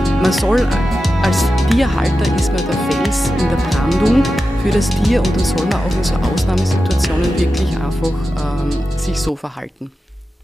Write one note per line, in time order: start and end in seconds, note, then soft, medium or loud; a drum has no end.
0.00 0.19 F#1 medium
0.00 1.36 C#3 medium
0.00 7.73 E3 medium
0.00 0.70 F#3 medium
0.00 1.37 F#3 medium
0.00 1.91 A3 medium
0.00 1.38 B3 medium
0.00 0.73 C#4 loud
0.00 1.35 E4 medium
0.00 1.71 E4 loud
0.00 7.67 F#4 medium
0.00 1.40 G#4 loud
0.00 7.67 F#5 medium
0.00 7.71 G#5 medium
0.05 1.04 E3 medium
0.05 shaker medium
0.24 open hi-hat soft
0.24 djembe tone medium
0.24 low conga medium
0.24 shaker soft
0.38 finger snap medium
0.38 kick loud
0.38 open hi-hat medium
0.38 shaker soft
0.58 0.69 F#1 loud
0.58 open hi-hat soft
0.58 djembe slap soft
0.58 shaker soft
0.71 0.87 E1 medium
0.71 2.70 F#3 medium
0.71 2.04 E4 loud
0.71 low conga medium
0.71 shaker medium
0.91 djembe bass medium
0.91 shaker soft
1.05 1.39 F#2 loud
1.05 2.04 E3 medium
1.05 kick loud
1.05 open hi-hat medium
1.05 shaker soft
1.24 open hi-hat soft
1.24 low conga medium
1.24 shaker soft
1.36 1.59 B1 loud
1.36 2.34 C#3 medium
1.36 2.34 F#3 medium
1.36 2.35 B3 medium
1.36 2.35 E4 medium
1.36 2.36 G#4 loud
1.36 shaker medium
1.58 2.34 C#2 loud
1.58 open hi-hat soft
1.58 shaker soft
1.71 3.71 E4 medium
1.71 finger snap loud
1.71 kick loud
1.71 open hi-hat medium
1.71 low conga medium
1.71 shaker soft
1.91 3.91 A3 medium
1.91 djembe tone medium
1.91 shaker soft
2.05 3.03 E3 medium
2.05 shaker medium
2.25 open hi-hat soft
2.25 low conga medium
2.25 shaker soft
2.36 4.00 C#3 loud
2.36 4.01 F#3 medium
2.36 4.01 B3 medium
2.36 4.02 E4 medium
2.36 kick medium
2.36 open hi-hat medium
2.36 shaker soft
2.40 4.02 G#4 loud
2.58 open hi-hat soft
2.58 shaker soft
2.66 2.73 D#4 medium
2.71 4.70 F#3 medium
2.71 3.40 C#4 loud
2.71 low conga medium
2.71 shaker medium
2.91 open hi-hat soft
2.91 djembe tone medium
2.91 shaker soft
3.05 4.04 E3 medium
3.05 finger snap loud
3.05 kick loud
3.05 open hi-hat medium
3.05 shaker soft
3.24 3.35 F#1 loud
3.24 open hi-hat soft
3.24 djembe slap medium
3.24 low conga medium
3.24 shaker soft
3.38 3.54 E1 medium
3.38 3.67 B3 loud
3.38 shaker medium
3.58 djembe bass medium
3.58 shaker soft
3.66 3.74 D#4 medium
3.71 4.00 E1 medium
3.71 4.73 C#4 loud
3.71 5.70 E4 medium
3.71 kick loud
3.71 open hi-hat medium
3.71 low conga medium
3.71 shaker soft
3.91 5.90 A3 medium
3.91 open hi-hat soft
3.91 shaker soft
4.02 4.21 F#1 loud
4.02 5.00 C#3 medium
4.02 5.03 E3 medium
4.02 5.01 F#3 medium
4.02 5.01 B3 medium
4.02 5.02 E4 medium
4.02 5.02 G#4 loud
4.02 shaker medium
4.25 open hi-hat soft
4.25 djembe tone medium
4.25 low conga medium
4.25 shaker soft
4.38 4.72 A1 medium
4.38 finger snap loud
4.38 kick loud
4.38 open hi-hat medium
4.38 shaker soft
4.59 shaker soft
4.71 5.52 F#1 medium
4.71 6.70 F#3 medium
4.71 7.04 F#3 loud
4.71 djembe tone medium
4.71 low conga medium
4.71 shaker medium
4.91 open hi-hat soft
4.91 djembe slap soft
4.91 shaker soft
5.02 6.67 C#3 medium
5.02 6.03 E3 medium
5.02 6.67 F#3 medium
5.02 6.68 B3 medium
5.02 6.68 E4 medium
5.02 kick loud
5.02 open hi-hat medium
5.02 shaker soft
5.06 6.69 G#4 loud
5.25 open hi-hat soft
5.25 low conga medium
5.25 shaker soft
5.38 djembe bass medium
5.38 shaker medium
5.57 open hi-hat soft
5.57 djembe tone medium
5.57 shaker soft
5.71 8.32 E4 loud
5.71 finger snap loud
5.71 kick loud
5.71 open hi-hat medium
5.71 low conga medium
5.71 shaker soft
5.90 6.02 F#1 loud
5.90 8.57 A3 medium
5.90 open hi-hat soft
5.90 djembe slap medium
5.90 djembe tone soft
5.90 shaker soft
6.04 6.20 E1 loud
6.04 7.03 E3 medium
6.04 shaker medium
6.23 djembe bass medium
6.23 low conga medium
6.23 shaker soft
6.37 6.85 F#2 loud
6.37 kick loud
6.37 open hi-hat medium
6.37 shaker soft
6.58 open hi-hat soft
6.58 shaker soft
6.71 7.76 F#3 medium
6.71 low conga medium
6.71 shaker medium
6.91 7.02 C#2 medium
6.91 open hi-hat soft
6.91 shaker soft
7.03 7.20 C#2 loud
7.03 7.67 C#3 loud
7.03 7.70 E3 loud
7.03 7.67 F#3 loud
7.03 7.68 B3 loud
7.03 7.68 E4 medium
7.03 7.68 G#4 loud
7.03 finger snap loud
7.03 kick loud
7.03 open hi-hat medium
7.24 open hi-hat soft
7.24 djembe tone medium
7.24 low conga medium
7.24 djembe bass medium
7.24 shaker soft
7.37 7.54 C#2 medium
7.37 shaker medium
7.57 7.68 C#2 medium
7.57 open hi-hat soft
7.57 djembe slap soft
7.57 djembe tone medium
7.57 shaker soft
7.69 9.29 F#1 medium
7.69 9.29 C#3 medium
7.69 8.70 E3 medium
7.69 9.29 F#3 medium
7.69 9.29 B3 medium
7.69 9.29 E4 medium
7.69 9.29 F#4 medium
7.69 9.29 E5 medium
7.69 shaker soft
7.73 9.29 G#4 medium
7.91 shaker soft
8.05 shaker medium
8.24 shaker soft
8.38 9.29 E4 medium
8.38 shaker soft
8.57 9.29 A3 medium
8.57 shaker soft
8.71 9.29 E3 medium
8.71 shaker medium
8.91 shaker soft
9.05 shaker soft
9.25 shaker soft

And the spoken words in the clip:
Man soll als Tierhalter ist man der Fels in der Brandung für das Tier und dann soll man auch in so Ausnahmesituationen wirklich einfach ähm, sich so verhalten.